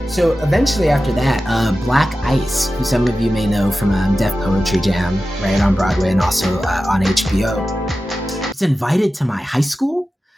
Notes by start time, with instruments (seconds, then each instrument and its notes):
Already playing: 808-style bass A1, tine electric piano A3 C4 G4 B4 C5 B5, ambient pad A3 C4 G4, supersaw synth E4 A4 B4 C5 G5
0.54 808-style bass A1, tine electric piano A3 G4 B4 C5
0.85 tine electric piano A3 G4 B5
0.89 tine electric piano C4
1.39 finger snap
2.22 808-style bass F1, tine electric piano F3 D4 G4 A4, ambient pad F3 D4 G4 A4, supersaw synth F4 A4 C5 D5 G5
2.53 tine electric piano F3 D4 G4 A4
3.07 finger snap
3.90 808-style bass F1, tine electric piano F3 D4 G4 A4
4.21 tine electric piano F3 D4 G4
4.25 tine electric piano A4
4.75 finger snap, reverse cymbal
5.57 808-style bass A1, tine electric piano A3 G4 B4 C5, ambient pad A3 C4 G4, supersaw synth E4 A4 B4 C5 G5, kick, clap, closed hi-hat, riser
5.79 closed hi-hat
5.89 tine electric piano A3 G4 B5, kick, clap
5.93 tine electric piano C4
6.00 closed hi-hat
6.21 kick, clap, closed hi-hat
6.42 clap, closed hi-hat
6.63 supersaw synth E4 A4 B4 C5 G5, kick, cross-stick, closed hi-hat
6.84 closed hi-hat
7.05 cross-stick, clap, closed hi-hat
7.25 808-style bass A1, tine electric piano A3 G4 B4 C5, supersaw synth E4 A4 B4 C5 G5, kick, clap, closed hi-hat
7.47 closed hi-hat
7.56 tine electric piano A3 C4 G4 B5
7.68 closed hi-hat
7.89 kick, clap, closed hi-hat
8.10 clap, closed hi-hat
8.31 supersaw synth E4 A4 B4 C5 B5, closed hi-hat
8.42 supersaw synth E4 A4 B4 C5 G5, clap